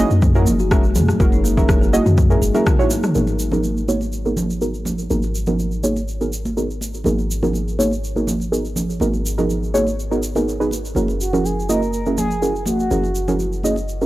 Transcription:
Already playing: synth stab C#4 E4 F#4 G#4 D#5
0.10 808-style bass F#2, muted conga, shaker
0.22 kalimba A#3, kick, mid tom, shaker
0.35 synth stab C#4 E4 F#4 G#4 A#4, kalimba G#4, high conga, shaker
0.47 808-style bass F#1, high conga, low conga, shaker
0.59 kalimba F#4, muted conga, shaker
0.71 kalimba G#3, synth stab C#4 E4 F#4 G#4 A#4, kick, cross-stick, shaker
0.83 shaker
0.95 808-style bass F#2, kalimba G#4, mid tom, muted conga, high conga, low conga, shaker
1.08 kalimba F#3, cross-stick, shaker
1.20 808-style bass F#1, synth stab C#4 E4 F#4 G#4 A#4, kick, high conga, low conga, shaker
1.32 kalimba D#4, muted conga, shaker
1.44 kalimba A#3, shaker
1.57 synth stab C#4 E4 F#4 G#4 A#4, kick, low conga, shaker
1.68 kalimba A#3, kick, cross-stick, muted conga, high conga, shaker
1.81 kalimba G#4, shaker
1.93 synth stab C#4 E4 F#4 G#4 D#5, high conga, shaker
2.06 808-style bass F#2, kalimba F#4, mid tom, muted conga, shaker
2.17 kalimba G#3, kick, mid tom, shaker
2.30 synth stab C#4 E4 F#4 G#4 A#4, shaker
2.42 808-style bass F#1, kalimba G#4, shaker
2.54 kalimba F#3, synth stab C#4 E4 F#4 G#4 A#4, muted conga, high conga, shaker
2.66 kick, cross-stick, mid tom, high tom, shaker
2.79 synth stab C#4 E4 F#4 G#4 C#5, kalimba D#4, high tom, shaker
2.90 kalimba A#3, muted conga, shaker
3.03 cross-stick, mid tom, shaker
3.15 808-style bass G#1, synth stab B3 D#4 F#4 G#4 A#4, high conga, low conga, shaker
3.27 muted conga, shaker
3.39 shaker
3.52 synth stab B3 D#4 F#4 G#4 A#4, low conga, shaker
3.64 muted conga, high conga, shaker
3.77 shaker
3.88 synth stab B3 D#4 F#4 G#4 C#5, high conga, shaker
4.01 muted conga, shaker
4.12 shaker
4.25 synth stab B3 D#4 F#4 G#4 A#4, high conga, shaker
4.37 high conga, low conga, shaker
4.50 muted conga, shaker
4.61 synth stab B3 D#4 F#4 G#4 A#4, shaker
4.74 shaker
4.85 muted conga, high conga, low conga, shaker
4.98 shaker
5.10 808-style bass G#1, synth stab B3 D#4 F#4 G#4 A#4, high conga, low conga, shaker
5.23 muted conga, shaker
5.35 shaker
5.46 synth stab B3 D#4 F#4 G#4 A#4, low conga, shaker
5.59 muted conga, shaker
5.71 shaker
5.83 synth stab B3 D#4 F#4 G#4 C#5, high conga, shaker
5.96 muted conga, shaker
6.08 shaker
6.21 synth stab B3 D#4 F#4 G#4 A#4, shaker
6.33 shaker
6.45 muted conga, high conga, shaker
6.57 synth stab B3 D#4 F#4 G#4 A#4, shaker
6.71 shaker
6.81 muted conga, shaker
6.94 shaker
7.04 808-style bass G#1, synth stab B3 D#4 F#4 G#4 A#4, high conga, low conga, shaker
7.19 muted conga, shaker
7.31 shaker
7.43 synth stab B3 D#4 F#4 G#4 A#4, low conga, shaker
7.53 muted conga, high conga, shaker
7.68 shaker
7.79 synth stab B3 D#4 F#4 G#4 C#5, high conga, shaker
7.91 muted conga, shaker
8.04 shaker
8.16 synth stab B3 D#4 F#4 G#4 A#4, high conga, shaker
8.27 high conga, low conga, shaker
8.40 muted conga, shaker
8.52 synth stab B3 D#4 F#4 G#4 A#4, shaker
8.65 shaker
8.76 muted conga, high conga, low conga, shaker
8.90 shaker
9.00 808-style bass G#1, synth stab B3 D#4 F#4 G#4 A#4, high conga, low conga, shaker
9.13 muted conga, shaker
9.26 shaker
9.38 synth stab B3 D#4 F#4 G#4 A#4, low conga, shaker
9.49 muted conga, shaker
9.63 shaker
9.74 synth stab B3 D#4 F#4 G#4 C#5, high conga, shaker
9.87 muted conga, shaker
9.99 shaker
10.11 synth stab B3 D#4 F#4 G#4 A#4, shaker
10.23 shaker
10.35 synth stab B3 D#4 F#4 G#4 A#4, muted conga, high conga, shaker
10.49 shaker
10.60 synth stab B3 D#4 F#4 G#4 B4, shaker
10.71 muted conga, shaker
10.85 shaker
10.95 808-style bass F#1, synth stab C#4 E4 F#4 G#4 A#4, high conga, low conga, shaker
11.08 muted conga, shaker
11.20 analog synth lead F#4, shaker
11.33 synth stab C#4 E4 F#4 G#4 A#4, low conga, shaker
11.44 analog synth lead G#4, muted conga, high conga, shaker
11.60 shaker
11.69 synth stab C#4 E4 F#4 G#4 D#5, analog synth lead A#4, high conga, shaker
11.82 muted conga, shaker
11.93 analog synth lead A#4, shaker
12.06 synth stab C#4 E4 F#4 G#4 A#4, high conga, shaker
12.18 analog synth lead G#4, high conga, low conga, shaker
12.30 muted conga, shaker
12.42 synth stab C#4 E4 F#4 G#4 A#4, shaker
12.56 shaker
12.66 analog synth lead F#4, muted conga, high conga, low conga, shaker
12.80 analog synth lead F#4, shaker
12.91 808-style bass F#1, synth stab C#4 E4 F#4 G#4 A#4, high conga, low conga, shaker
13.03 muted conga, shaker
13.15 shaker
13.28 synth stab C#4 E4 F#4 G#4 A#4, low conga, shaker
13.39 muted conga, shaker
13.53 shaker
13.63 synth stab C#4 E4 F#4 G#4 D#5, high conga, shaker
13.76 muted conga, shaker
13.89 shaker
14.01 synth stab C#4 E4 F#4 G#4 A#4, shaker

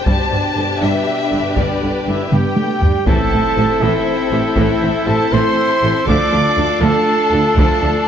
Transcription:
Already playing: violin section C5
0.06 double bass section G1, cello section G2, french horn section B2 D4, viola section G3 D4, violin section G4 A5, taiko
0.31 double bass section G1, cello section G2, viola section D3
0.56 double bass section G1, cello section G2, viola section D3
0.80 double bass section G1, cello section G2, viola section G3, violin section B4 E5
1.32 double bass section G1, cello section G2, viola section D3
1.56 double bass section G1, cello section G2, viola section G3, violin section D5, taiko
1.82 double bass section G1, cello section G2, viola section D3
2.07 double bass section G1, cello section G2, viola section D3, trumpet E4, violin section E5
2.32 double bass section G1, cello section G2, viola section B3, trumpet G4, violin section G5, taiko mid
2.57 viola section A3, taiko high
2.82 double bass section G1, cello section G2, viola section G3, taiko low
3.06 double bass section A1, cello section A2, viola section E3 A3, violin section C4 A4 A5, french horn section C4 E4, pipe organ E4 A4 C5 E5, trumpet A4, taiko, impact
3.32 double bass section A1, cello section A2, viola section E3
3.57 double bass section A1, cello section A2, viola section C3 E3
3.82 double bass section A1, cello section A2, viola section E3 A3, trumpet E4, violin section E5
4.32 double bass section A1, cello section A2, viola section C3 E3
4.56 double bass section A1, cello section A2, viola section E3 A3, trumpet E4, violin section E5, taiko
4.82 double bass section A1, cello section A2, viola section E3
5.07 double bass section A1, cello section A2, viola section C3 E3, trumpet A4, violin section A5
5.32 double bass section A1, cello section A2, viola section E3 A3, trumpet C5, violin section C6
5.83 double bass section A1, cello section A2, viola section C3 E3
6.07 double bass section D2, cello section D2, viola section F3 A3, french horn section A3 F4, violin section D4 A4 D6, pipe organ D4 D5 F5, trumpet D5, taiko
6.32 double bass section D2, cello section D2, viola section F3
6.57 double bass section D2, cello section D2, viola section D3 F3
6.81 double bass section D2, cello section D2, viola section F3 A3, trumpet A4, violin section A5
7.31 double bass section D2, cello section D2, viola section D3 F3
7.56 double bass section D2, cello section D2, viola section F3 A3, trumpet A4, violin section A5, taiko
7.81 double bass section D2, cello section D2, viola section F3

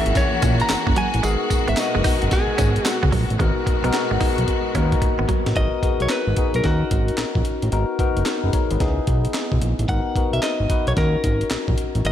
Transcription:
Already playing: string section E3 A#3 F#4, tine electric piano C#4 E4 G#4 A#4, clean electric guitar E5
0.06 analog synth bass G#1, closed hi-hat
0.15 clean electric guitar C#5, kick, snare, closed hi-hat, tambourine
0.42 analog synth bass A#1, clean electric guitar C#4, kick, closed hi-hat, tambourine
0.60 clean electric guitar A#5, closed hi-hat
0.70 analog synth bass F#1, muted clean electric guitar stroke, snare, clap, closed hi-hat, tambourine
0.87 analog synth bass F#1, clean electric guitar A#3, kick
0.96 clean electric guitar F#3 G#5, closed hi-hat
1.14 analog synth bass A1, closed hi-hat
1.23 analog synth bass G#1, string section B2 G#3, clean electric guitar G#3 G#4, tine electric piano B3 D#4 F#4 A#4, closed hi-hat, tambourine
1.50 muted clean electric guitar stroke, kick, closed hi-hat, tambourine
1.68 analog synth bass G#1, clean electric guitar B3 E5, closed hi-hat
1.77 tine electric piano B3 D#4 F#4 A#4, clean electric guitar D#5, muted clean electric guitar stroke, snare, clap, closed hi-hat, tambourine
1.95 analog synth bass F#1, clean electric guitar G#3
2.04 clean electric guitar D#4, kick, open hi-hat, tambourine
2.22 analog synth bass F#1, closed hi-hat
2.31 clean electric guitar G#4, kick, snare, closed hi-hat, tambourine
2.58 analog synth bass G#1, clean electric guitar C#4, kick, closed hi-hat, tambourine
2.76 closed hi-hat
2.85 clean electric guitar F#4, muted clean electric guitar stroke, snare, clap, closed hi-hat, tambourine
3.03 analog synth bass C#2, clean electric guitar B3, kick
3.12 analog synth bass A#1, clean electric guitar F#3, kick, open hi-hat
3.30 analog synth bass A1, closed hi-hat
3.39 analog synth bass G#1, string section B2 G#3 F#4, clean electric guitar G#3, tine electric piano B3 D#4 F#4 A#4, kick, closed hi-hat
3.66 muted clean electric guitar stroke, kick, closed hi-hat
3.84 analog synth bass B1, clean electric guitar B3, tine electric piano B3 D#4 F#4 A#4, closed hi-hat
3.93 muted clean electric guitar stroke, snare, clap, closed hi-hat
4.11 analog synth bass G#1, clean electric guitar G#3
4.21 clean electric guitar D#4, kick, open hi-hat
4.38 analog synth bass B1, closed hi-hat
4.48 kick, closed hi-hat
4.75 analog synth bass D#2, tine electric piano A#3 D#4 F#4 A#4, clean electric guitar C#4, kick, closed hi-hat
4.81 tine electric piano B3
4.92 kick, closed hi-hat
5.02 analog synth bass G#1, muted clean electric guitar stroke, kick, closed hi-hat
5.19 analog synth bass G#1, clean electric guitar B3
5.29 clean electric guitar F#3, kick, closed hi-hat
5.46 analog synth bass A1, snare, closed hi-hat
5.56 analog synth bass G#1, tine electric piano B3 D#4 F#4 A#4, clean electric guitar D#5, kick, closed hi-hat
5.83 tine electric piano B3 D#4 F#4 G#4, kick, closed hi-hat
6.00 analog synth bass B1, clean electric guitar C#5, closed hi-hat
6.09 clean electric guitar B4, snare, clap, closed hi-hat
6.27 analog synth bass G#1
6.37 tine electric piano B3 D#4 F#4 G#4, kick, closed hi-hat
6.54 analog synth bass B1, clean electric guitar A#4, closed hi-hat
6.64 analog synth bass D#2, tine electric piano C#4 D#4 F#4 A#4, clean electric guitar F#4, kick, snare, closed hi-hat
6.91 analog synth bass G#1, kick, closed hi-hat
7.08 closed hi-hat
7.18 analog synth bass A#1, snare, clap, closed hi-hat
7.35 analog synth bass A#1, kick
7.45 closed hi-hat
7.62 analog synth bass A1, closed hi-hat
7.72 analog synth bass G#1, tine electric piano B3 D#4 F#4 A#4, closed hi-hat
7.99 tine electric piano B3 D#4 F#4 A#4, kick, closed hi-hat
8.17 analog synth bass F#1, closed hi-hat
8.26 snare, clap, closed hi-hat
8.44 analog synth bass F#1, tine electric piano G#4 B4
8.53 tine electric piano A#4 C#5, kick, closed hi-hat
8.71 analog synth bass G#1, tine electric piano B4 D#5, closed hi-hat
8.80 analog synth bass C#2, tine electric piano B3 D#4 E4 G#4, kick, snare, closed hi-hat
9.07 analog synth bass B1, kick, closed hi-hat
9.25 closed hi-hat
9.34 snare, clap, closed hi-hat
9.52 analog synth bass B1, kick
9.62 analog synth bass A#1, closed hi-hat
9.79 analog synth bass A1, closed hi-hat
9.88 analog synth bass G#1, tine electric piano B3 D#4 F#4 A#4, clean electric guitar F#5, kick, closed hi-hat
10.15 tine electric piano B3 D#4 F#4 A#4, kick, closed hi-hat
10.33 analog synth bass B1, clean electric guitar E5, closed hi-hat
10.43 clean electric guitar D#5, snare, clap, closed hi-hat
10.60 analog synth bass G#1
10.69 tine electric piano B3 D#4 F#4 B4, kick, closed hi-hat
10.87 analog synth bass B1, clean electric guitar C#5, closed hi-hat
10.96 analog synth bass D#2, tine electric piano C#4 D#4 F#4 A#4, clean electric guitar A#4, kick, snare, closed hi-hat
11.24 analog synth bass G#1, kick, closed hi-hat
11.41 closed hi-hat
11.51 analog synth bass A#1, snare, clap, closed hi-hat
11.68 analog synth bass A#1, kick
11.78 closed hi-hat
11.95 analog synth bass A1, closed hi-hat
12.05 analog synth bass G#1, tine electric piano B3 D#4 F#4 A#4, clean electric guitar D#5, closed hi-hat

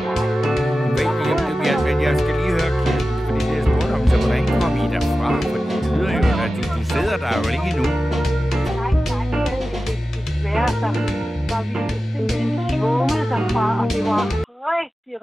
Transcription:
Already playing: tonewheel organ F#2
0.03 tonewheel organ F#4 A4 C5
0.16 tonewheel organ A2, kick, hi-hat pedal, ride
0.43 hollow-body jazz guitar D3 A3 C4 F#4, tonewheel organ F#4 A4 D5, ride
0.56 tonewheel organ C3, kick, ride
0.82 tonewheel organ D5
0.97 tonewheel organ A2 F#4 A4 C5, kick, hi-hat pedal, ride
1.24 tonewheel organ A2, hollow-body jazz guitar D3 A3 C4 F#4, ride
1.38 tonewheel organ F#2, kick, ride
1.64 tonewheel organ F#4 A4 C5, snare, ride
1.78 tonewheel organ D2, hi-hat pedal
2.06 hollow-body jazz guitar D3 A3 C4 F#4, tonewheel organ F#4 A4 D5
2.18 tonewheel organ A1, kick, ride
2.59 tonewheel organ C2 F#4 A4 C5, kick, hi-hat pedal, ride
2.86 hollow-body jazz guitar D3 A3 C4 F#4, snare, ride
2.99 tonewheel organ A1, kick, ride
3.27 tonewheel organ A3 C4 F#4
3.40 tonewheel organ A#1, kick, hi-hat pedal, ride
3.66 hollow-body jazz guitar D3 A3 C4 F#4, tonewheel organ G4, kick
3.80 tonewheel organ A1 G4, kick, ride
3.84 tonewheel organ C4
4.07 tonewheel organ F#4, kick, crash
4.11 tonewheel organ A3 C4
4.20 tonewheel organ C2, hi-hat pedal
4.47 hollow-body jazz guitar F3 A#3 D4, tonewheel organ A#3 D4 G4, ride
4.61 tonewheel organ A#1, hollow-body jazz guitar F3 A#3 D4, kick, ride
4.90 tonewheel organ A#3 D4 F4
5.01 tonewheel organ D2, kick, hi-hat pedal, ride
5.28 tonewheel organ D2 G4, hollow-body jazz guitar D3 A3 C4 F#4
5.42 tonewheel organ F#2 F#4, kick, ride
5.46 tonewheel organ A3 C4
5.69 snare
5.82 tonewheel organ D2, hi-hat pedal
5.95 mid tom
6.09 tonewheel organ D2, mid tom
6.22 tonewheel organ G2, hollow-body jazz guitar F3 A#3 D4, kick, crash
6.63 tonewheel organ D#2, kick, hi-hat pedal, ride
6.89 hollow-body jazz guitar F3 A#3 D4, ride
7.03 tonewheel organ F2, kick
7.08 tonewheel organ A#4
7.31 tonewheel organ D4, snare
7.44 tonewheel organ D#2 F4, kick, hi-hat pedal, ride
7.71 tonewheel organ A4, ride
7.83 tonewheel organ D2, hollow-body jazz guitar F3 A#3 D4, kick, ride
7.88 tonewheel organ A#4
8.11 snare
8.25 tonewheel organ C2, kick, hi-hat pedal, ride
8.51 hollow-body jazz guitar F3 A#3 D4, tonewheel organ A4, ride
8.65 tonewheel organ A#1, kick, snare
8.69 tonewheel organ G4
8.92 tonewheel organ D#4, kick
9.05 tonewheel organ A1 B3, kick, hi-hat pedal, ride
9.32 hollow-body jazz guitar F3 A#3 D4, tonewheel organ D4
9.46 tonewheel organ G1, kick, ride
9.51 tonewheel organ C4
9.60 snare
9.73 snare
9.86 tonewheel organ A#1, kick, hi-hat pedal, ride
10.13 ride
10.27 tonewheel organ D2, kick, ride
10.55 hollow-body jazz guitar F3 A#3 D4
10.62 tonewheel organ C5
10.67 tonewheel organ A2, kick, hi-hat pedal, ride
10.73 tonewheel organ A#4
10.83 tonewheel organ D4
10.92 hollow-body jazz guitar F3 A#3, tonewheel organ F4, ride
10.96 hollow-body jazz guitar D4
11.04 tonewheel organ A4
11.08 tonewheel organ G2, kick, ride
11.13 tonewheel organ A#4
11.22 tonewheel organ F2
11.35 tonewheel organ D2
11.48 tonewheel organ G#2, kick, hi-hat pedal, ride
11.75 hollow-body jazz guitar F3 A#3 D4
11.89 tonewheel organ A2, kick, ride
12.19 tonewheel organ A3
12.29 tonewheel organ A#2, kick, hi-hat pedal, ride
12.33 tonewheel organ D4
12.58 tonewheel organ F4
12.69 tonewheel organ C3 D#4, kick, ride
13.00 tonewheel organ F4
13.09 tonewheel organ A2, kick, hi-hat pedal, ride
13.14 tonewheel organ A4
13.36 hollow-body jazz guitar G3 A#3 D#4
13.41 tonewheel organ F#4
13.49 tonewheel organ A#2, kick, ride
13.54 tonewheel organ G4
13.79 tonewheel organ A#3
13.90 tonewheel organ G2, kick, hi-hat pedal, ride
13.94 tonewheel organ D4
14.04 snare
14.17 tonewheel organ G4, snare
14.30 tonewheel organ D#2 A4, kick, ride

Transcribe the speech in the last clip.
nej. Jamen, hvad, jamen, det, jeg, men jeg skal lige høre, Kirsten, det er fordi, det jeg spurgte om, så hvordan kom I derfra? Fordi det lyder Jo, jo, jo, at du, jo, du jo. sidder der jo ikke endnu. Nej, nej, det, det, det, desværre så var vi simpelthen svunget derfra, og det var rigtig,